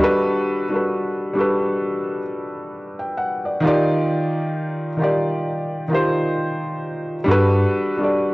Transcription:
Already playing: felt piano G3 D#5
0.00 felt piano D4 F#4 A4 B4
0.69 felt piano G3 D4 F#4
0.74 felt piano A4 B4
1.33 felt piano G3 D4 F#4
1.38 felt piano A4 B4
2.99 felt piano G5
3.17 felt piano F#5
3.45 felt piano D5
3.61 felt piano D#3 D#4 F4
3.66 felt piano G4 D5
4.97 felt piano D#3 D#4 F4
5.02 felt piano G4 D5
5.88 felt piano D#3 D#4 F4
5.93 felt piano G4 C5
7.24 tine electric piano G2, felt piano G3 D4 F#4
7.29 felt piano A4 B4
7.97 felt piano G3 D4 F#4
8.02 felt piano A4 D5

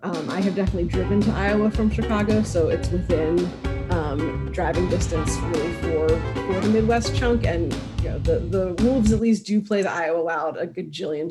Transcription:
0.13 snare
0.29 snare
0.41 snare
0.67 picked electric bass A1, kick, closed hi-hat
0.93 hollow-body jazz guitar C#4 G4 B4, kick, closed hi-hat
1.09 picked electric bass A1
1.21 picked electric bass C#2, snare, closed hi-hat
1.37 muted hollow-body jazz guitar stroke
1.48 hollow-body jazz guitar C#4 G4 C#5, closed hi-hat
1.64 muted hollow-body jazz guitar stroke
1.74 muted picked electric bass stroke, muted hollow-body jazz guitar stroke, kick, closed hi-hat
1.91 picked electric bass C#2, muted hollow-body jazz guitar stroke
2.02 hollow-body jazz guitar C#4 G4 B4, closed hi-hat
2.17 picked electric bass A1, muted hollow-body jazz guitar stroke
2.29 picked electric bass G1, muted hollow-body jazz guitar stroke, snare, closed hi-hat
2.45 muted hollow-body jazz guitar stroke
2.57 picked electric bass E1, closed hi-hat
2.71 hollow-body jazz guitar C#4 G4 C#5
2.84 picked electric bass A1, kick, closed hi-hat
3.10 hollow-body jazz guitar C#4 G4 B4, kick, closed hi-hat
3.26 muted picked electric bass stroke
3.37 snare, closed hi-hat
3.53 muted hollow-body jazz guitar stroke
3.64 picked electric bass G1, hollow-body jazz guitar C#4 G4 C#5, kick, closed hi-hat
3.80 muted hollow-body jazz guitar stroke
3.92 picked electric bass A1, muted hollow-body jazz guitar stroke, kick, closed hi-hat
4.07 muted hollow-body jazz guitar stroke
4.19 hollow-body jazz guitar C#4 G4 B4, closed hi-hat
4.35 picked electric bass C#2, muted hollow-body jazz guitar stroke
4.46 muted hollow-body jazz guitar stroke
4.61 picked electric bass C2, muted hollow-body jazz guitar stroke
4.74 picked electric bass G1, hollow-body jazz guitar C#4 G4 B4, snare
4.88 picked electric bass G#1, muted hollow-body jazz guitar stroke, snare
5.01 picked electric bass A1, kick, crash, muted conga
5.15 horn section C#4 E4 G4, high conga
5.27 picked electric bass A1, hollow-body jazz guitar C#4 G4 B4, kick, closed hi-hat
5.42 horn section C#4 E4 A4, high conga
5.54 horn section E4 G4 C#5, snare, clap, closed hi-hat, muted conga
5.71 muted hollow-body jazz guitar stroke, muted picked electric bass stroke, muted conga, high conga
5.82 picked electric bass E2, hollow-body jazz guitar C#4 G4 C#5, closed hi-hat, low conga
5.98 muted hollow-body jazz guitar stroke
6.08 picked electric bass A2, horn section C#4 E4 A4, muted hollow-body jazz guitar stroke, kick, closed hi-hat, high conga, low conga
6.23 horn section E4 G4 C5, muted hollow-body jazz guitar stroke
6.35 hollow-body jazz guitar C#4 G4 B4, muted picked electric bass stroke, closed hi-hat
6.50 picked electric bass A2, horn section E4 G4 C#5, muted hollow-body jazz guitar stroke
6.62 muted hollow-body jazz guitar stroke, muted picked electric bass stroke, snare, clap, closed hi-hat
6.77 picked electric bass C#2, muted hollow-body jazz guitar stroke, high conga
6.90 closed hi-hat, low conga
7.05 picked electric bass G#1, hollow-body jazz guitar C#4 G4 C#5
7.18 picked electric bass A1, kick, closed hi-hat
7.32 muted conga, high conga
7.44 picked electric bass A1, kick, closed hi-hat
7.58 high conga
7.71 snare, clap, closed hi-hat, muted conga
7.87 muted picked electric bass stroke, muted conga, high conga
7.98 picked electric bass G1, kick, closed hi-hat, low conga
8.25 picked electric bass A1, kick, closed hi-hat, high conga, low conga
8.41 muted conga
8.53 closed hi-hat
8.79 picked electric bass C2, snare, clap, closed hi-hat
8.94 high conga
9.06 picked electric bass C#2, kick, closed hi-hat, low conga

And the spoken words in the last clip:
Um, I have definitely driven to Iowa from Chicago, so it's within um, driving distance really for for the Midwest chunk. And you know the the Wolves at least do play the Iowa Wild a gajillion